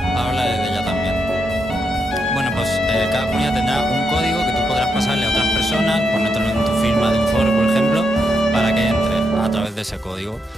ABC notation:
X:1
M:4/4
L:1/8
Q:1/4=75
K:Dlyd
V:1 name="Violin"
f2 e2 f g e2 | f4 =g2 e2 | d2 c2 d e d z |]
V:2 name="Grand piano"
[F,,,F,,] [A,Fc] [F,,,F,,] [A,Fc] [F,,,F,,] [A,Fc] [F,,,F,,] [A,Fc] | [D,,,D,,] [A,Fd] [D,,,D,,] [A,Fd] [C,,,C,,] [A,Ee] [C,,,C,,] [A,Ee] | [D,,,D,,] [A,Fc] [D,,,D,,] [A,Fc] [D,,,D,,] [A,Fc] [D,,,D,,] [A,Fc] |]